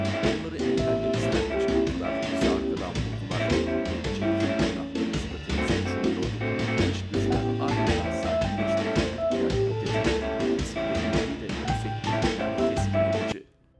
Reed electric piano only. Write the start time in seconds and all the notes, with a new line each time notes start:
0.58 B3 C#4 E4 G4
0.79 E5
1.17 C5
1.35 A4
1.54 G4
1.67 B3 C#4 E4 G4
1.73 E4
1.90 C4
2.08 C#4
2.41 B3 C#4 E4 G4
3.48 B3 C#4 E4 G4 B4
3.53 C5
4.06 A4
4.25 E4
4.43 C#4
4.94 A3 C4 E4 A4
6.04 A3 C4 E4 F#4
7.13 B3 C#4 E4 G4
7.30 F#5
7.71 A5
7.91 G5
8.07 C5
8.25 E5
8.62 E5
8.81 A4
9.00 C5
9.18 E5
9.30 B3 C#4 E4 G4
9.35 C5
9.53 G4
9.71 A4
9.85 G#4
9.90 A4
10.39 B3 C#4 E4 G4
11.65 F#5
11.70 G5
12.07 A5
12.24 G5
12.41 C5
12.56 B3 C#4 E4 G4 E5
12.78 G5
12.95 E5
13.15 A4